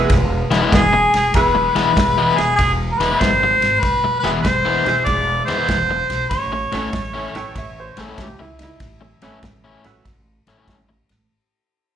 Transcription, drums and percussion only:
0.10 kick, snare, ride
0.51 snare, ride
0.72 kick, snare, ride
1.14 snare, ride
1.34 kick, snare, ride
1.76 snare, ride
1.97 kick, snare, ride
2.38 snare, ride
2.59 kick, snare, ride
3.01 snare, ride
3.21 kick, snare, ride
3.62 snare, ride
3.83 kick, snare, ride
4.24 snare, ride
4.45 kick, snare, ride
4.86 snare, ride
5.06 kick, snare, ride
5.48 snare, ride
5.68 kick, snare, ride
6.10 snare, ride
6.31 kick, snare, ride
6.72 snare, ride
6.93 kick, snare, ride
7.35 snare, ride
7.55 kick, snare, ride
7.97 snare, ride
8.18 kick, snare, ride
8.59 snare, ride
8.80 kick, snare, ride
9.22 snare, ride
9.43 kick, snare, ride
9.84 snare, ride
10.05 kick, snare, ride
10.47 snare, ride
10.68 kick, snare, ride
11.09 snare, ride

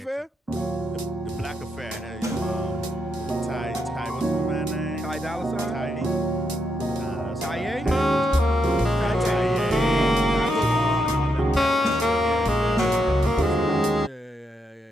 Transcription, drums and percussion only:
0.52 open hi-hat
0.98 closed hi-hat
1.29 open hi-hat
1.45 open hi-hat
1.91 cross-stick, closed hi-hat
2.22 snare, open hi-hat
2.37 open hi-hat
2.83 closed hi-hat
3.13 open hi-hat
3.29 open hi-hat
3.75 cross-stick, closed hi-hat
4.05 open hi-hat
4.20 open hi-hat
4.67 closed hi-hat
4.98 open hi-hat
5.12 open hi-hat
5.59 cross-stick, closed hi-hat
6.04 open hi-hat
6.49 closed hi-hat
6.80 open hi-hat
6.95 open hi-hat
7.41 cross-stick, closed hi-hat
7.87 open hi-hat
8.33 closed hi-hat
8.63 open hi-hat
8.79 open hi-hat
9.25 cross-stick, closed hi-hat
9.56 open hi-hat
9.71 open hi-hat
10.16 closed hi-hat
10.46 open hi-hat
10.62 open hi-hat
11.08 cross-stick, closed hi-hat
11.53 open hi-hat
11.85 snare
12.00 closed hi-hat
12.45 open hi-hat
12.77 snare
12.92 cross-stick, closed hi-hat
13.22 open hi-hat
13.38 open hi-hat
13.84 closed hi-hat

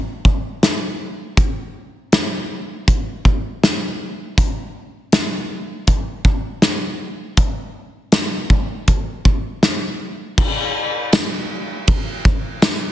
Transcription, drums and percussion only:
0.25 kick
0.63 snare, closed hi-hat
1.37 kick, closed hi-hat
2.12 snare, closed hi-hat
2.88 kick, closed hi-hat
3.25 kick
3.64 snare, closed hi-hat
4.38 kick, closed hi-hat
5.12 snare, closed hi-hat
5.87 kick, closed hi-hat
6.25 kick
6.62 snare, closed hi-hat
7.37 kick, closed hi-hat
8.12 snare, closed hi-hat
8.50 kick
8.88 kick, closed hi-hat
9.25 kick
9.63 snare, closed hi-hat
10.38 kick, crash
11.13 snare, ride, tambourine
11.88 kick, ride
12.25 kick
12.62 snare, ride, tambourine

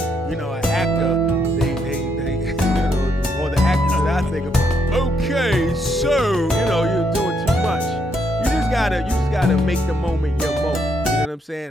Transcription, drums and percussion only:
0.46 cajon slap
0.63 cajon bass, cajon slap, shaker
0.79 cajon slap
1.61 cajon bass
1.77 cajon slap
1.93 shaker
2.42 cajon slap
2.58 cajon bass, cajon slap, shaker
2.76 cajon slap
3.24 shaker
3.57 cajon bass
3.74 cajon slap
3.89 shaker
4.38 cajon slap
4.54 cajon bass, shaker
4.71 cajon slap
4.87 cajon slap
5.04 cajon slap
5.20 cajon slap
5.37 cajon slap
5.52 cajon bass
5.69 cajon bass
5.84 cajon bass, shaker
6.02 cajon bass
6.18 cajon slap, shaker
6.33 cajon slap, shaker
6.50 cajon bass, cajon slap, shaker
6.67 cajon slap
7.15 shaker
7.48 cajon bass
7.64 cajon slap
7.81 shaker
8.29 cajon slap
8.44 cajon bass, cajon slap, shaker
8.62 cajon slap
9.10 shaker
9.42 cajon bass
9.58 cajon slap
9.75 shaker
10.23 cajon slap
10.40 cajon bass, cajon slap, shaker
10.56 cajon slap
11.05 shaker

